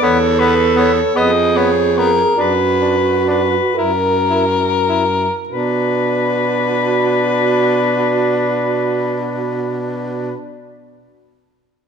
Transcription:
0.02 E2 B3 A4 C#5
0.39 B3 B4
0.77 B3 C#5
1.15 F2 B3 G#4 D#5
1.56 B3 C#5
1.96 B3 A#4
2.36 F#2 D4 F#4
2.41 B4
2.81 D4
3.27 D4 B4
3.74 F#2 E4 A#4
4.30 E4
4.89 E4
5.48 B2 D4 F#4 B4

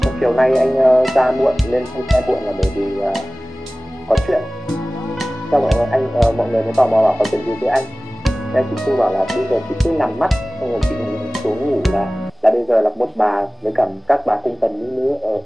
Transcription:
Already playing: B3
0.02 E2 E3 G#3 B3 G#4 C#5, kick, closed hi-hat
0.53 D#5, closed hi-hat
1.05 E5, cross-stick, closed hi-hat
1.59 kick, closed hi-hat
1.86 closed hi-hat
2.09 E5, kick, closed hi-hat
2.63 kick, closed hi-hat
3.15 cross-stick, closed hi-hat
3.66 closed hi-hat
4.15 A2 C#4 B4 C#5, kick, closed hi-hat
4.68 A2 E3 C#4, closed hi-hat
5.17 B4, cross-stick, closed hi-hat
5.69 C#5, kick, closed hi-hat
6.21 A4, kick, closed hi-hat
6.74 closed hi-hat
7.24 cross-stick, closed hi-hat
7.76 closed hi-hat
8.25 G#2 G#3 B3 B4 C#5, kick, closed hi-hat
8.77 D#5, closed hi-hat
9.28 E5, cross-stick, closed hi-hat
9.80 kick, closed hi-hat
10.31 C#5 E5, kick, closed hi-hat
10.81 D#5, kick, closed hi-hat
11.34 cross-stick, closed hi-hat
11.85 F#2 D#3 F#3 C#4 D#4 C#5, kick, closed hi-hat

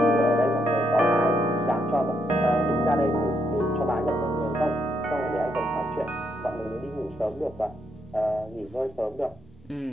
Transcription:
Already playing: A#3 D5
0.66 D#5
0.99 F4 G#4 D5
2.29 D#3 D#5
2.70 A#3
3.15 D#4
3.60 F#4
4.08 A#4
4.55 D#5
5.04 F#5
5.55 A#5
6.08 D#6

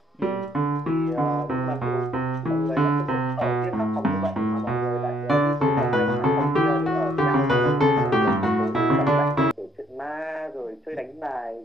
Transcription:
0.22 G3
0.55 D3
0.86 E3
1.18 D3
1.49 C3
1.81 B2
2.13 C3
2.45 E3
2.77 D3
3.08 C3
3.41 B2
3.73 A2
4.05 G2
4.36 A2
4.67 B2
5.30 D3 D5
5.61 C#3 A4
5.77 B2
5.93 A2 B4
6.08 B2
6.24 C#3 A4
6.40 D3
6.55 E3 G4
6.86 F#4
7.18 D3 G4
7.34 C#3
7.50 B2 B4
7.65 D3
7.81 C#3 A4
7.97 B2
8.12 A2 G4
8.28 G2
8.43 A2 F#4
8.75 B2 E4
8.90 C#3
9.07 D3 D4
9.37 C#3 E4

